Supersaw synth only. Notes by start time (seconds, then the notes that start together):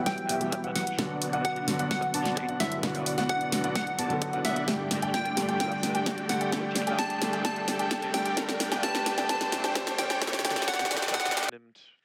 Already playing: B3 F#4 G4 E5 F#5
0.29 B3 F#4 G4 E5 G5
0.64 B3 F#4 G4 E5 F#5
0.99 B3 D4 F#4 D5 F#5
1.33 B3 D4 F#4 D5 F#5
1.79 B3 D4 F#4 D5 F#5
2.14 B3 D4 F#4 D5 A5
2.49 B3 D4 F#4 D5 F#5
2.83 B3 D4 F#4 D5 F#5
3.18 B3 D4 F#4 D5 F#5
3.64 B3 D4 F#4 D5 F#5
3.99 B3 D4 F#4 D5 A5
4.33 B3 D4 F#4 D5 F#5
4.45 B3 D4 F#4 D5 F#5
4.68 A3 D4 G4 D5
5.02 A3 D4 G4 D5 G5
5.49 A3 D4 G4 D5 G5
5.95 A3 D4 G4 D5 G5
6.41 A3 D4 G4 D5 G5
6.52 A3 D4 G4 D5 G5
6.87 A3 D4 G4 D5 G5
7.33 A3 D4 G4 D5 G5
7.45 A3 D4 G4 D5 G5
7.79 A3 D4 G4 D5 G5
8.25 A3 D4 G4 D5 G5
8.37 A3 D4 D5
8.72 A3 D4 G4 D5 G5
8.83 A3 D4 G4 D5 G5
9.18 A3 D4 G4 D5 G5
9.29 D4 D5
9.64 A3 D4 G4 D5 G5
9.75 A3 D4 G4 D5
10.10 A3 D4 G4 D5 G5
10.22 A3 D4 G4 D5 G5
10.45 A3 D4 G4 D5 G5
10.68 A3 D4 G4 D5 G5
10.91 A3 D4 G4 D5 G5
11.14 A3 D4 G4 D5 G5
11.37 A3 D4 G4 D5 G5